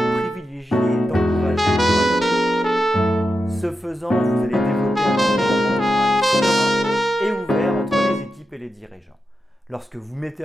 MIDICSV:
0, 0, Header, 1, 3, 480
1, 0, Start_track
1, 0, Key_signature, -5, "major"
1, 0, Tempo, 422833
1, 1301, Time_signature, 4, 2, 24, 8
1, 11757, End_track
2, 0, Start_track
2, 0, Title_t, "Trumpet"
2, 0, Program_c, 0, 56
2, 0, Note_on_c, 0, 69, 93
2, 350, Note_off_c, 0, 69, 0
2, 1787, Note_on_c, 0, 68, 93
2, 2008, Note_off_c, 0, 68, 0
2, 2023, Note_on_c, 0, 71, 112
2, 2469, Note_off_c, 0, 71, 0
2, 2513, Note_on_c, 0, 70, 95
2, 2955, Note_off_c, 0, 70, 0
2, 2999, Note_on_c, 0, 69, 85
2, 3666, Note_off_c, 0, 69, 0
2, 5629, Note_on_c, 0, 68, 80
2, 5850, Note_off_c, 0, 68, 0
2, 5871, Note_on_c, 0, 72, 104
2, 6091, Note_off_c, 0, 72, 0
2, 6103, Note_on_c, 0, 70, 98
2, 6575, Note_on_c, 0, 68, 94
2, 6592, Note_off_c, 0, 70, 0
2, 7048, Note_off_c, 0, 68, 0
2, 7055, Note_on_c, 0, 72, 112
2, 7282, Note_off_c, 0, 72, 0
2, 7286, Note_on_c, 0, 70, 116
2, 7740, Note_off_c, 0, 70, 0
2, 7767, Note_on_c, 0, 70, 88
2, 8449, Note_off_c, 0, 70, 0
2, 8986, Note_on_c, 0, 73, 88
2, 9207, Note_off_c, 0, 73, 0
2, 11757, End_track
3, 0, Start_track
3, 0, Title_t, "Grand piano"
3, 0, Program_c, 1, 0
3, 0, Note_on_c, 1, 47, 78
3, 0, Note_on_c, 1, 57, 71
3, 0, Note_on_c, 1, 61, 66
3, 0, Note_on_c, 1, 63, 72
3, 0, Note_on_c, 1, 66, 89
3, 171, Note_off_c, 1, 47, 0
3, 173, Note_off_c, 1, 61, 0
3, 174, Note_off_c, 1, 57, 0
3, 177, Note_off_c, 1, 63, 0
3, 178, Note_off_c, 1, 66, 0
3, 809, Note_on_c, 1, 47, 90
3, 815, Note_on_c, 1, 57, 87
3, 816, Note_on_c, 1, 61, 78
3, 820, Note_on_c, 1, 81, 70
3, 823, Note_on_c, 1, 63, 85
3, 824, Note_on_c, 1, 66, 98
3, 1044, Note_off_c, 1, 81, 0
3, 1068, Note_on_c, 1, 73, 74
3, 1151, Note_off_c, 1, 47, 0
3, 1154, Note_off_c, 1, 57, 0
3, 1154, Note_off_c, 1, 61, 0
3, 1158, Note_off_c, 1, 63, 0
3, 1158, Note_off_c, 1, 66, 0
3, 1288, Note_off_c, 1, 73, 0
3, 1288, Note_on_c, 1, 40, 93
3, 1295, Note_on_c, 1, 56, 82
3, 1299, Note_on_c, 1, 63, 77
3, 1306, Note_on_c, 1, 66, 110
3, 1715, Note_off_c, 1, 40, 0
3, 1718, Note_off_c, 1, 56, 0
3, 1721, Note_off_c, 1, 63, 0
3, 1724, Note_off_c, 1, 66, 0
3, 1887, Note_on_c, 1, 40, 78
3, 1890, Note_on_c, 1, 56, 68
3, 1897, Note_on_c, 1, 63, 76
3, 1905, Note_on_c, 1, 66, 97
3, 2062, Note_off_c, 1, 40, 0
3, 2064, Note_off_c, 1, 56, 0
3, 2067, Note_off_c, 1, 63, 0
3, 2071, Note_off_c, 1, 66, 0
3, 2129, Note_on_c, 1, 40, 79
3, 2131, Note_on_c, 1, 56, 73
3, 2137, Note_on_c, 1, 63, 64
3, 2144, Note_on_c, 1, 66, 85
3, 2220, Note_off_c, 1, 40, 0
3, 2220, Note_off_c, 1, 56, 0
3, 2224, Note_off_c, 1, 63, 0
3, 2227, Note_off_c, 1, 66, 0
3, 2253, Note_on_c, 1, 53, 62
3, 2260, Note_on_c, 1, 62, 63
3, 2262, Note_on_c, 1, 59, 59
3, 2270, Note_on_c, 1, 68, 77
3, 2342, Note_off_c, 1, 53, 0
3, 2345, Note_off_c, 1, 62, 0
3, 2346, Note_off_c, 1, 59, 0
3, 2350, Note_off_c, 1, 68, 0
3, 2370, Note_on_c, 1, 53, 67
3, 2375, Note_on_c, 1, 59, 65
3, 2383, Note_on_c, 1, 62, 58
3, 2387, Note_on_c, 1, 68, 74
3, 2544, Note_off_c, 1, 53, 0
3, 2547, Note_off_c, 1, 59, 0
3, 2550, Note_off_c, 1, 62, 0
3, 2552, Note_off_c, 1, 68, 0
3, 2610, Note_on_c, 1, 53, 67
3, 2616, Note_on_c, 1, 59, 57
3, 2623, Note_on_c, 1, 62, 59
3, 2632, Note_on_c, 1, 68, 70
3, 3121, Note_off_c, 1, 53, 0
3, 3124, Note_off_c, 1, 59, 0
3, 3127, Note_off_c, 1, 62, 0
3, 3132, Note_off_c, 1, 68, 0
3, 3336, Note_on_c, 1, 42, 74
3, 3342, Note_on_c, 1, 57, 72
3, 3351, Note_on_c, 1, 64, 80
3, 3353, Note_on_c, 1, 69, 89
3, 4012, Note_off_c, 1, 42, 0
3, 4015, Note_off_c, 1, 57, 0
3, 4019, Note_off_c, 1, 64, 0
3, 4020, Note_off_c, 1, 69, 0
3, 4655, Note_on_c, 1, 47, 91
3, 4657, Note_on_c, 1, 57, 82
3, 4664, Note_on_c, 1, 61, 79
3, 4670, Note_on_c, 1, 63, 88
3, 4674, Note_on_c, 1, 66, 97
3, 4996, Note_off_c, 1, 47, 0
3, 4996, Note_off_c, 1, 57, 0
3, 5000, Note_off_c, 1, 61, 0
3, 5003, Note_off_c, 1, 63, 0
3, 5005, Note_off_c, 1, 66, 0
3, 5140, Note_on_c, 1, 49, 95
3, 5142, Note_on_c, 1, 56, 86
3, 5146, Note_on_c, 1, 60, 81
3, 5149, Note_on_c, 1, 63, 79
3, 5154, Note_on_c, 1, 65, 109
3, 5562, Note_off_c, 1, 49, 0
3, 5563, Note_off_c, 1, 56, 0
3, 5565, Note_off_c, 1, 60, 0
3, 5566, Note_off_c, 1, 63, 0
3, 5569, Note_off_c, 1, 65, 0
3, 5733, Note_on_c, 1, 49, 85
3, 5737, Note_on_c, 1, 56, 76
3, 5742, Note_on_c, 1, 60, 79
3, 5745, Note_on_c, 1, 63, 75
3, 5748, Note_on_c, 1, 65, 85
3, 5906, Note_off_c, 1, 49, 0
3, 5908, Note_off_c, 1, 56, 0
3, 5911, Note_off_c, 1, 60, 0
3, 5912, Note_off_c, 1, 63, 0
3, 5914, Note_off_c, 1, 65, 0
3, 5975, Note_on_c, 1, 49, 73
3, 5977, Note_on_c, 1, 56, 65
3, 5986, Note_on_c, 1, 60, 65
3, 5992, Note_on_c, 1, 63, 70
3, 5993, Note_on_c, 1, 65, 80
3, 6063, Note_off_c, 1, 49, 0
3, 6064, Note_off_c, 1, 56, 0
3, 6069, Note_off_c, 1, 60, 0
3, 6072, Note_off_c, 1, 63, 0
3, 6072, Note_off_c, 1, 65, 0
3, 6099, Note_on_c, 1, 49, 71
3, 6101, Note_on_c, 1, 56, 61
3, 6110, Note_on_c, 1, 60, 59
3, 6110, Note_on_c, 1, 63, 61
3, 6115, Note_on_c, 1, 65, 83
3, 6185, Note_off_c, 1, 49, 0
3, 6186, Note_off_c, 1, 56, 0
3, 6191, Note_off_c, 1, 60, 0
3, 6191, Note_off_c, 1, 63, 0
3, 6193, Note_off_c, 1, 65, 0
3, 6226, Note_on_c, 1, 49, 70
3, 6226, Note_on_c, 1, 56, 62
3, 6231, Note_on_c, 1, 60, 61
3, 6237, Note_on_c, 1, 63, 63
3, 6240, Note_on_c, 1, 65, 72
3, 6393, Note_off_c, 1, 49, 0
3, 6393, Note_off_c, 1, 56, 0
3, 6395, Note_off_c, 1, 60, 0
3, 6398, Note_off_c, 1, 63, 0
3, 6399, Note_off_c, 1, 65, 0
3, 6455, Note_on_c, 1, 49, 69
3, 6458, Note_on_c, 1, 56, 58
3, 6466, Note_on_c, 1, 60, 60
3, 6466, Note_on_c, 1, 63, 59
3, 6477, Note_on_c, 1, 65, 72
3, 6963, Note_off_c, 1, 49, 0
3, 6964, Note_off_c, 1, 56, 0
3, 6968, Note_off_c, 1, 60, 0
3, 6968, Note_off_c, 1, 63, 0
3, 6974, Note_off_c, 1, 65, 0
3, 7180, Note_on_c, 1, 49, 81
3, 7187, Note_on_c, 1, 56, 69
3, 7191, Note_on_c, 1, 60, 70
3, 7193, Note_on_c, 1, 63, 69
3, 7198, Note_on_c, 1, 65, 91
3, 7853, Note_off_c, 1, 49, 0
3, 7857, Note_off_c, 1, 56, 0
3, 7859, Note_off_c, 1, 60, 0
3, 7860, Note_off_c, 1, 63, 0
3, 7862, Note_off_c, 1, 65, 0
3, 8501, Note_on_c, 1, 49, 95
3, 8501, Note_on_c, 1, 56, 78
3, 8508, Note_on_c, 1, 60, 86
3, 8512, Note_on_c, 1, 63, 87
3, 8517, Note_on_c, 1, 65, 109
3, 8837, Note_off_c, 1, 49, 0
3, 8837, Note_off_c, 1, 56, 0
3, 8840, Note_off_c, 1, 60, 0
3, 8843, Note_off_c, 1, 63, 0
3, 8845, Note_off_c, 1, 65, 0
3, 8984, Note_on_c, 1, 60, 70
3, 8986, Note_on_c, 1, 63, 65
3, 8987, Note_on_c, 1, 65, 79
3, 8988, Note_on_c, 1, 49, 72
3, 8988, Note_on_c, 1, 56, 66
3, 9206, Note_off_c, 1, 60, 0
3, 9207, Note_off_c, 1, 63, 0
3, 9208, Note_off_c, 1, 49, 0
3, 9208, Note_off_c, 1, 56, 0
3, 9208, Note_off_c, 1, 65, 0
3, 11757, End_track
0, 0, End_of_file